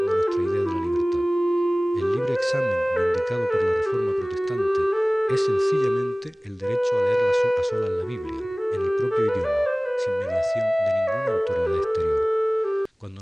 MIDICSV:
0, 0, Header, 1, 2, 480
1, 0, Start_track
1, 0, Key_signature, 1, "major"
1, 0, Tempo, 758534
1, 52, Time_signature, 3, 2, 24, 8
1, 1973, Tempo, 726392
1, 2453, Tempo, 715990
1, 3413, Tempo, 686499
1, 4853, Tempo, 711744
1, 6293, Tempo, 837989
1, 6773, Tempo, 771208
1, 7733, Tempo, 806452
1, 8330, End_track
2, 0, Start_track
2, 0, Title_t, "Clarinet"
2, 0, Program_c, 0, 71
2, 48, Note_on_c, 0, 69, 70
2, 175, Note_on_c, 0, 65, 57
2, 185, Note_off_c, 0, 69, 0
2, 288, Note_on_c, 0, 67, 63
2, 298, Note_off_c, 0, 65, 0
2, 415, Note_on_c, 0, 64, 59
2, 425, Note_off_c, 0, 67, 0
2, 536, Note_on_c, 0, 65, 67
2, 545, Note_off_c, 0, 64, 0
2, 1251, Note_off_c, 0, 65, 0
2, 1267, Note_on_c, 0, 67, 61
2, 1377, Note_on_c, 0, 71, 65
2, 1386, Note_off_c, 0, 67, 0
2, 1495, Note_on_c, 0, 72, 80
2, 1504, Note_off_c, 0, 71, 0
2, 1877, Note_on_c, 0, 69, 69
2, 1887, Note_off_c, 0, 72, 0
2, 1991, Note_on_c, 0, 71, 78
2, 2001, Note_off_c, 0, 69, 0
2, 2227, Note_on_c, 0, 69, 68
2, 2237, Note_off_c, 0, 71, 0
2, 2462, Note_on_c, 0, 67, 66
2, 2472, Note_off_c, 0, 69, 0
2, 2696, Note_on_c, 0, 66, 66
2, 2706, Note_off_c, 0, 67, 0
2, 2945, Note_on_c, 0, 67, 72
2, 2955, Note_off_c, 0, 66, 0
2, 3181, Note_on_c, 0, 69, 76
2, 3191, Note_off_c, 0, 67, 0
2, 3419, Note_on_c, 0, 67, 76
2, 3430, Note_off_c, 0, 69, 0
2, 4136, Note_off_c, 0, 67, 0
2, 4357, Note_on_c, 0, 71, 101
2, 5094, Note_on_c, 0, 69, 70
2, 5104, Note_off_c, 0, 71, 0
2, 5319, Note_on_c, 0, 66, 67
2, 5329, Note_off_c, 0, 69, 0
2, 5450, Note_off_c, 0, 66, 0
2, 5462, Note_on_c, 0, 64, 58
2, 5571, Note_on_c, 0, 66, 62
2, 5581, Note_off_c, 0, 64, 0
2, 5691, Note_on_c, 0, 69, 62
2, 5701, Note_off_c, 0, 66, 0
2, 5818, Note_on_c, 0, 67, 76
2, 5828, Note_off_c, 0, 69, 0
2, 6045, Note_off_c, 0, 67, 0
2, 6049, Note_on_c, 0, 69, 73
2, 6168, Note_on_c, 0, 71, 68
2, 6178, Note_off_c, 0, 69, 0
2, 6275, Note_on_c, 0, 74, 76
2, 6285, Note_off_c, 0, 71, 0
2, 6402, Note_on_c, 0, 72, 62
2, 6411, Note_off_c, 0, 74, 0
2, 6515, Note_on_c, 0, 71, 66
2, 6523, Note_off_c, 0, 72, 0
2, 6762, Note_on_c, 0, 76, 70
2, 6771, Note_off_c, 0, 71, 0
2, 7249, Note_on_c, 0, 73, 76
2, 7258, Note_off_c, 0, 76, 0
2, 7377, Note_on_c, 0, 69, 60
2, 7386, Note_off_c, 0, 73, 0
2, 7490, Note_on_c, 0, 71, 66
2, 7499, Note_off_c, 0, 69, 0
2, 7618, Note_on_c, 0, 67, 57
2, 7628, Note_off_c, 0, 71, 0
2, 7726, Note_on_c, 0, 69, 62
2, 7735, Note_off_c, 0, 67, 0
2, 8203, Note_on_c, 0, 67, 56
2, 8212, Note_off_c, 0, 69, 0
2, 8330, Note_off_c, 0, 67, 0
2, 8330, End_track
0, 0, End_of_file